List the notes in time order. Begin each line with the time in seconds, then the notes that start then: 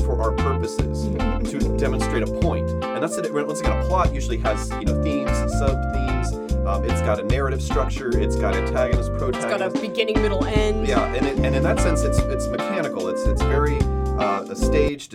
Already playing: A3 D4 F4 C5
0.00 C2 A4
0.23 closed hi-hat
0.38 E2 C4 F4 A4, cross-stick, closed hi-hat
0.64 closed hi-hat
0.78 D2 A3 D4 F4 C5, kick, cross-stick, closed hi-hat
1.04 closed hi-hat
1.19 E1 C4 F4 A4, closed hi-hat
1.45 cross-stick, closed hi-hat
1.57 A3 E4, closed hi-hat
1.61 A1 G4 A4 A#4
1.69 C5
1.85 closed hi-hat
2.01 C4 G4 A4, closed hi-hat
2.22 B4
2.26 C5, closed hi-hat
2.42 E2 C5, kick, cross-stick, closed hi-hat
2.68 closed hi-hat
2.82 C4 G4 A4, closed hi-hat
3.07 D5, closed hi-hat
3.24 C5, closed hi-hat
3.49 closed hi-hat
3.64 C2 C4 G4 A4, closed hi-hat
3.90 closed hi-hat
4.05 A1, kick, cross-stick, closed hi-hat
4.30 closed hi-hat
4.45 C4 G4 A4, closed hi-hat
4.71 C4 G4 A4, closed hi-hat
4.83 D2 A3 D4 F4 D5, closed hi-hat
4.90 C5
5.12 closed hi-hat
5.26 A#1 C4 F4 A4, closed hi-hat
5.51 A1 F5, closed hi-hat
5.67 C2 F5, kick, cross-stick, closed hi-hat
5.93 A#1, closed hi-hat
6.08 A1 C4 F4 A4, closed hi-hat
6.31 A4, closed hi-hat
6.48 C2 C5, closed hi-hat
6.74 closed hi-hat
6.89 E2 C4 F4 A4, cross-stick, closed hi-hat
7.15 closed hi-hat
7.30 D2, kick, cross-stick, closed hi-hat
7.55 closed hi-hat
7.70 G1 C4 F4 A4, closed hi-hat
7.96 cross-stick, closed hi-hat
8.08 A#3 E4 A#4, closed hi-hat
8.13 C2 G4 C5
8.36 closed hi-hat
8.52 A#3 E4 G4, closed hi-hat
8.77 D5, closed hi-hat
8.93 G1, kick, cross-stick, closed hi-hat
9.19 closed hi-hat
9.29 A#3 B4
9.34 E4 G4 C5, closed hi-hat
9.58 closed hi-hat
9.75 snare
10.15 G1 A#3 E4 G4 A4, snare
10.41 snare
10.56 E1 G4, kick, snare
10.96 A#3 E4 G4, snare
11.21 A#3 E4 G4, snare
11.35 D2 A3 C4 D4 C5, crash
11.39 F4 C5
11.62 closed hi-hat
11.77 A1 C4 F4 A4 D5, closed hi-hat
12.03 closed hi-hat
12.18 kick, cross-stick, closed hi-hat
12.44 closed hi-hat
12.59 C4 F4 A4 D5, closed hi-hat
12.83 closed hi-hat
12.94 B4
13.00 C5, closed hi-hat
13.25 A#1, closed hi-hat
13.35 G#4
13.40 C2 C4 F4 A4, closed hi-hat
13.66 closed hi-hat
13.80 C2 G4, kick, cross-stick, closed hi-hat
14.06 closed hi-hat
14.21 C4 F4 A4, open hi-hat
14.46 closed hi-hat
14.58 A1 A3 C4 E4 C5, closed hi-hat
14.63 G4 B4
14.71 C5